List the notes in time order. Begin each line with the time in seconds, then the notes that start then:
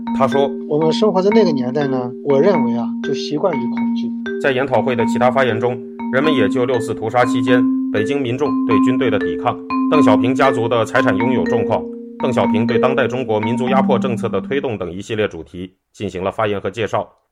0.07 A#3
0.32 G4
0.82 A#3
1.32 A#3
1.81 G4
2.30 A#3
2.55 A#3
3.04 G4
3.53 A#3
3.78 A#3
4.26 G4
4.76 A#3
5.00 A#3
5.49 G4
5.99 A#3
6.24 C4
6.74 A4
7.23 C4
7.48 C4
7.97 A4
8.46 C4
8.71 C4
9.21 A4
9.70 C4
9.95 C4
10.45 A4
10.95 C4
11.20 A#3
11.46 A#4
12.20 A#3
12.44 A#3
12.69 A#4
13.43 A#3
13.67 G3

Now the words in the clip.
他说：“我们生活在那个年代呢，我认为啊，就习惯于恐惧。”在研讨会的其他发言中，人们也就六四屠杀期间北京民众对军队的抵抗、邓小平家族的财产拥有状况、邓小平对当代中国民族压迫政策的推动等一系列主题进行了发言和介绍。